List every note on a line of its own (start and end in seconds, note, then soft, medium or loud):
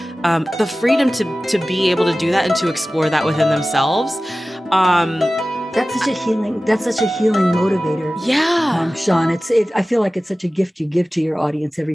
0.00 0.34 F#2 medium
0.00 0.10 F#3 soft
0.00 0.10 B3 soft
0.00 0.11 D4 soft
0.00 0.14 B4 medium
0.17 0.34 F#3 soft
0.17 0.34 B3 soft
0.17 0.35 D4 soft
0.35 0.50 F#3 soft
0.35 0.50 B3 soft
0.35 0.50 D4 soft
0.47 0.52 G5 soft
0.52 0.89 E3 medium
0.52 0.87 F#5 loud
0.72 0.88 E4 soft
0.72 0.88 F#4 soft
0.72 0.89 G4 medium
0.88 1.19 E4 soft
0.88 1.19 F#4 soft
0.88 1.19 G4 soft
0.88 0.99 E5 medium
1.00 1.07 C5 soft
1.08 1.43 B2 medium
1.08 1.43 B4 medium
1.25 1.41 E4 soft
1.25 1.42 F#4 soft
1.25 1.43 G4 medium
1.43 1.57 E4 soft
1.43 1.58 F#4 soft
1.43 1.58 G4 medium
1.43 1.60 C5 medium
1.61 1.96 C3 medium
1.61 1.97 B4 medium
1.78 1.94 B3 soft
1.78 1.94 C4 soft
1.78 1.95 E4 soft
1.95 2.24 B3 soft
1.95 2.25 C4 soft
1.95 2.25 E4 soft
1.95 2.12 A4 medium
2.13 2.49 G2 medium
2.13 2.51 C5 medium
2.31 2.48 B3 medium
2.31 2.48 C4 soft
2.31 2.48 E4 medium
2.49 2.63 B3 soft
2.49 2.63 C4 soft
2.49 2.64 E4 medium
2.49 2.55 E5 loud
2.60 2.67 E5 medium
2.66 3.02 D3 medium
2.66 3.00 D5 medium
2.86 3.02 A3 soft
2.86 3.02 D4 soft
2.86 3.03 F#4 medium
3.02 3.32 A3 soft
3.02 3.32 D4 soft
3.02 3.33 F#4 soft
3.02 3.21 E5 loud
3.21 3.56 A2 medium
3.21 3.34 D5 medium
3.34 3.39 F#5 medium
3.40 3.55 A3 soft
3.40 3.56 D4 soft
3.40 3.57 F#4 medium
3.40 3.56 E5 medium
3.56 3.71 A3 soft
3.56 3.71 D4 soft
3.56 3.71 F#4 medium
3.56 3.73 F#5 medium
3.75 4.10 E3 medium
3.75 4.12 G5 loud
3.94 4.10 D4 soft
3.94 4.10 E4 soft
3.94 4.11 G4 medium
4.11 4.40 D4 soft
4.11 4.40 E4 soft
4.11 4.41 G4 soft
4.29 4.64 B2 medium
4.47 4.64 D4 soft
4.47 4.64 E4 soft
4.47 4.64 G4 medium
4.65 4.79 D4 medium
4.65 4.79 E4 soft
4.65 4.80 G4 soft
4.84 5.19 G2 medium
4.84 5.18 F#5 loud
5.01 5.17 B3 soft
5.01 5.18 F#4 soft
5.01 5.18 G4 medium
5.18 5.48 B3 soft
5.18 5.48 F#4 soft
5.18 5.48 G4 medium
5.18 5.38 E5 medium
5.37 5.72 D3 medium
5.37 5.73 B4 medium
5.54 5.71 B3 soft
5.54 5.72 F#4 soft
5.54 5.72 G4 soft
5.72 5.86 B3 soft
5.72 5.87 F#4 soft
5.72 5.87 G4 medium
5.72 5.88 C5 medium
5.89 6.25 C3 medium
5.89 6.27 B4 medium
6.08 6.25 B3 soft
6.08 6.26 C4 soft
6.08 6.26 E4 medium
6.26 6.55 B3 soft
6.26 6.55 C4 soft
6.26 6.55 E4 soft
6.44 6.78 G2 medium
6.61 6.78 B3 soft
6.61 6.79 C4 soft
6.61 6.79 E4 medium
6.79 6.93 B3 medium
6.79 6.94 C4 soft
6.79 6.94 E4 soft
6.98 7.32 D3 medium
6.98 7.31 F#5 loud
7.16 7.31 C4 medium
7.16 7.32 D4 medium
7.16 7.33 F#4 medium
7.33 7.61 C4 medium
7.33 7.61 D4 soft
7.33 7.62 F#4 soft
7.33 7.49 E5 loud
7.50 7.85 A2 medium
7.50 8.74 B4 medium
7.68 7.84 C4 soft
7.68 7.85 D4 soft
7.68 7.85 F#4 soft
7.85 7.99 C4 medium
7.85 8.00 D4 soft
7.85 8.00 F#4 medium
8.03 8.38 E3 medium
8.21 8.37 D4 soft
8.21 8.37 E4 medium
8.21 8.38 G4 soft
8.38 8.68 D4 soft
8.38 8.68 E4 soft
8.38 8.69 G4 medium
8.57 8.93 B2 medium
8.76 8.92 D4 soft
8.76 8.92 E4 soft
8.76 8.93 G4 medium
8.93 9.08 D4 soft
8.93 9.08 E4 soft
8.93 9.08 G4 medium
9.11 9.29 E2 medium
9.11 9.29 B2 soft
9.11 9.29 G3 soft
9.11 9.29 D4 soft
9.11 9.30 E4 soft
9.11 9.30 B4 medium
9.11 9.29 E5 medium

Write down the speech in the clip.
um, the freedom to to be able to do that and to explore that within themselves. Um, that's such a healing that's such a healing motivator yeah. um, sean. It's it, i feel like it's such a gift you give to your audience every